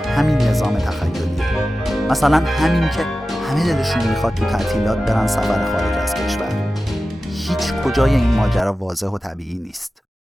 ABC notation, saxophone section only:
X:1
M:4/4
L:1/16
Q:"Swing" 1/4=167
K:Ebmix
V:1 name="Saxophone section"
[DABe]8- [DABe]3 z4 z | [B,EGc]2 [CGBe]2 [B,EGc]4 [CGBe]4 [EBca]2 z2 | [B,FGd]2 [DGBf]2 [B,FGd]4 [DAB_f]4 [_FBda]2 z2 | [E,G,CA]2 [A,EGc]4 [EAcf]8- [EAcf]2- |
[EAcf]12 z4 | z2 [B,FGe]2 [=DGBf]2 [FB=dg]2 [B,FGe]2 [B,FGd]6 |]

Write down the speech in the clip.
همین نظام تخیلیه. مثلا همین که همه دلشون می‌خواد تو تعطیلات برن سفر خارج از کشور. هیچ کجای این ماجرا واضح و طبیعی نیست.